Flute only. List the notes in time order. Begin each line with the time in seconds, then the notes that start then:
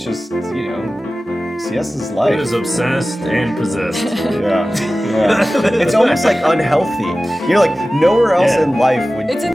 0.30 F4
0.42 A4
0.52 F4
0.76 E4
0.88 D4
0.99 E4
1.11 F4
1.24 F4
2.23 G#4
2.34 A4
2.46 F4
2.68 E4
2.81 D4
2.93 E4
3.05 D4
3.17 D4
4.18 E4
4.30 G#4
4.42 E4
4.79 F4
4.92 E4
5.14 D4
5.85 D5
5.96 E5
6.09 F5
6.45 F5
6.81 A5
7.03 C6
7.15 G#5
7.28 A5
7.41 B5
7.54 A5
7.77 A5
7.88 B5
8.30 B5
8.36 A5
8.73 G#5
8.96 F5
9.08 E5
9.32 D5
9.43 F5